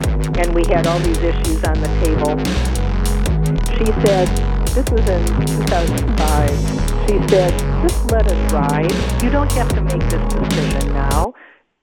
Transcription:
<<
  \new Staff \with { instrumentName = "Supersaw synth" } { \time 4/4 \key gis \minor \tempo 4 = 149 << { fis''1~ | fis''1~ | fis''1~ | fis''1 |
cis''1~ | cis''1~ | cis''1 | } \\ { <gis gis' ais' b'>1~ | <gis gis' ais' b'>1~ | <gis gis' ais' b'>1~ | <gis gis' ais' b'>1~ |
<gis gis' ais' b'>1~ | <gis gis' ais' b'>1~ | <gis gis' ais' b'>1 | } >> }
  \new Staff \with { instrumentName = "Detuned saw bass" } { \clef bass \time 4/4 \key gis \minor r8. dis,,4 r8. fis,,4 gis,,16 r16 | r16 gis,,4 r4 b,,8 fis,,4~ fis,,16 | r8. dis,,4 r8. fis,,4 gis,,16 r16 | r16 gis,,4 r8. gis,,8 r8 gis,,8 b,,8 |
r8. dis,,4 r8. fis,,4 gis,,16 r16 | r16 gis,,4 r4 b,,8 fis,,4~ fis,,16 | r8. dis,,4 r8. fis,,4 gis,,16 r16 | }
  \new Staff \with { instrumentName = "Wobble bass" } { \clef bass \time 4/4 \key gis \minor gis,,8. r4 gis,,8. r4. | r4 r16 gis,,8. b,,16 r4. r16 | gis,,8. r4 gis,,8. r4. | r4 r16 gis,,8. r8 dis,,8 r4 |
gis,,8. r4 gis,,8. r4. | r4 r16 gis,,8. b,,16 r4. r16 | gis,,8. r4 gis,,8. r4. | }
  \new DrumStaff \with { instrumentName = "Drums" } \drummode { \time 4/4 <hh bd>8 hh8 hh8 hh8 <hh sn>8 hh16 hh16 r8 <hho bd>8 | <hh bd>8 hh8 hh8 hh8 <hh sn>8 hh16 hh16 r8 hho8 | <hh bd>8 hh8 hh8 hh8 <hh sn>8 hh16 hh16 r8 <hho bd>8 | <hh bd>8 hh8 hh8 hho8 <hh sn>8 hh16 <hh bd>16 tommh16 sn16 hho16 toml16 |
<cymc hh bd>8 hh8 hh8 hh8 <hh sn>8 hh16 hh16 r8 <hho bd>8 | <hh bd>8 hh8 hh8 hh8 <hh sn>8 hh16 hh16 r8 hho8 | <hh bd>8 hh8 hh8 hh8 <hh sn>8 hh16 hh16 r8 <hho bd>8 | }
>>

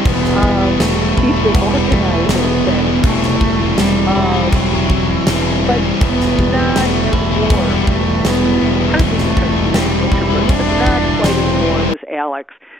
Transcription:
<<
  \new Staff \with { instrumentName = "Distorted electric guitar" } { \time 4/4 \key e \minor \tempo 4 = 80 <e g b e'>8. <g b e'>16 <e g b e'>8. <g b e'>8 <g b e'>16 <e g b e'>8 <e g b e'>8 <e g b e'>16 <g b e'>16 | <e g c' e'>8. <g c' e'>16 <e g c' e'>8. <g c' e'>8 <g c' e'>16 <e g c' e'>8 <e g c' e'>8 <e g c' e'>16 <g c' e'>16 | <e g b e'>8. <g b e'>16 <e g b e'>8. <g b e'>8 <g b e'>16 <e g b e'>8 <e g b e'>8 <e g b e'>16 <g b e'>16 | <e g c' e'>8. <g c' e'>16 <e g c' e'>8. <g c' e'>8 <g c' e'>16 <e g c' e'>8 <e g c' e'>8 <e g c' e'>16 <g c' e'>16 | }
  \new Staff \with { instrumentName = "Distorted electric guitar" } { \time 4/4 \key e \minor <e g b e'>8 <e g b e'>16 <g b e'>16 <e g b e'>16 <g b e'>16 <e g b e'>8. <g b e'>16 <e g b e'>16 <g b e'>16 <e g b e'>8 <e g b e'>16 <g b e'>16 | <e g c' e'>8 <e g c' e'>16 <g c' e'>16 <e g c' e'>16 <g c' e'>16 <e g c' e'>8. <g c' e'>16 <e g c' e'>16 <g c' e'>16 <e g c' e'>8 <e g c' e'>16 <g c' e'>16 | <e g b e'>8 <e g b e'>16 <g b e'>16 <e g b e'>16 <g b e'>16 <e g b e'>8. <g b e'>16 <e g b e'>16 <g b e'>16 <e g b e'>8 <e g b e'>16 <g b e'>16 | <e g c' e'>8 <e g c' e'>16 <g c' e'>16 <e g c' e'>16 <g c' e'>16 <e g c' e'>8. <g c' e'>16 <e g c' e'>16 <g c' e'>16 <e g c' e'>8 <e g c' e'>16 <g c' e'>16 | }
  \new Staff \with { instrumentName = "Cello" } { \time 4/4 \key e \minor b4 a4 g8 a8 b8. r16 | a4 g4 fis4 e8. r16 | b4 a4 g8 a8 b8. r16 | a4 g4 d'4 c'8. r16 | }
  \new Staff \with { instrumentName = "Clean electric guitar" } { \clef bass \time 4/4 \key e \minor e,8 g8 b8 e'8 b8 g8 e8 g8 | e8 g8 c'8 e'8 c'4 e8 g8 | e,8 g8 b8 e'8 b8 g8 e8 g8 | e8 g8 c'8 e'8 c'8 g8 e8 g8 | }
  \new Staff \with { instrumentName = "Fingered electric bass" } { \clef bass \time 4/4 \key e \minor e,,8 e,,8 e,,8 e,,8 e,,8 e,,8 e,,8 e,,8 | e,,8 e,,8 e,,8 e,,8 e,,4 e,,4 | e,,8 e,,8 e,,8 e,,8 e,,8 e,,8 e,,8 e,,8 | e,,8 e,,8 e,,8 e,,8 e,,4 e,,4 | }
  \new DrumStaff \with { instrumentName = "Drums" } \drummode { \time 4/4 <cymc bd>16 sn16 bd8 <cymc sn>8 bd8 <cymc bd>8 bd8 <cymc sn>4 | <cymc bd>16 sn16 bd8 <cymc sn>4 <cymc bd>8 bd8 <cymc sn>4 | <cymc bd>16 sn16 bd8 <cymc sn>8 bd8 <cymc bd>8 bd8 <cymc sn>4 | <cymc bd>16 sn16 bd8 <cymc sn>8 bd8 <cymc bd>8 bd8 <cymc sn>4 | }
>>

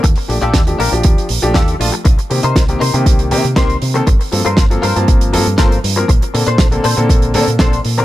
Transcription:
<<
  \new Staff \with { instrumentName = "Clean electric guitar" } { \time 4/4 \key c \dorian \tempo 4 = 119 r8. <d' f' g' a'>16 r8 <d' f' g' bes'>16 r4 r16 <d' f' g' a'>8 r8 | r8. <ees' bes' c''>16 r8 <ees' bes' c''>16 r4 r16 <ees' bes' c''>8 r8 | r8. <f' a' bes' c''>16 r8 <f' a' bes' c''>16 r4 r16 <f' a' bes' c''>8 r8 | r8. <d' a' c''>16 r8 <d' a' c''>16 r4 r16 <d' a' c''>8 r8 | }
  \new Staff \with { instrumentName = "Grand piano" } { \time 4/4 \key c \dorian r8 <f a d' g'>16 r8 <f a d' g'>16 r16 <f d' g'>8. r16 <f a d' g'>16 r8 <f a d' f'>16 r16 | r8 <ees bes c' g'>16 r8 <ees bes c' g'>16 r16 <ees bes c' g'>8. <ees bes c' g'>16 r16 <ees bes c' g'>16 r8 <ees bes c' a'>16 | r8 <f bes c' a'>16 r8 <f bes c' a'>16 r16 <f bes c' a''>8. <f bes c' a'>16 r16 <f bes c' a'>16 r8 <f bes c' bes'>16 | r8 <d bes c' a'>16 r8 <d bes c' a'>16 r16 <d bes c' a'>8. <d bes c' a'>16 r16 <d bes c' a'>16 r8 <d bes c' bes'>16 | }
  \new Staff \with { instrumentName = "Fingered electric bass" } { \clef bass \time 4/4 \key c \dorian ees,16 r16 bes,,16 bes,,16 r8 bes,,16 bes,,16 ees,16 r16 bes,,16 bes,,16 ees,16 r16 bes,,16 r16 | c,16 r16 c16 c16 c,16 r16 c16 c16 c,8 c16 c16 c,16 r16 c16 r16 | g,,16 r16 g,16 g,16 g,,16 r16 g,16 g,16 g,,8 g,16 g,16 g,,16 r16 g,16 r16 | bes,,16 r16 bes,16 bes,16 bes,,16 r16 bes,16 bes,16 bes,,8 bes,16 bes,16 bes,,16 r16 bes,16 r16 | }
  \new DrumStaff \with { instrumentName = "Drums" } \drummode { \time 4/4 <hh bd>16 hho16 hho16 hh16 <hh bd sn>16 hh16 hho16 hh16 <hh bd>16 hh16 hho16 hh16 <hh bd sn>16 hh16 hho16 hh16 | <hh bd>16 hh16 hho16 hh16 <hh bd sn>16 hh16 hho16 hh16 <hh bd>16 hh16 hho16 hh16 <hh bd sn>16 hh16 hho16 hh16 | <hh bd>16 hho16 hho16 hh16 <hh bd sn>16 hh16 hho16 hh16 <hh bd>16 hh16 hho16 hh16 <hh bd sn>16 hh16 hho16 hh16 | <hh bd>16 hh16 hho16 hh16 <hh bd sn>16 hh16 hho16 hh16 <hh bd>16 hh16 hho16 hh16 <hh bd sn>16 hh16 hho16 hh16 | }
>>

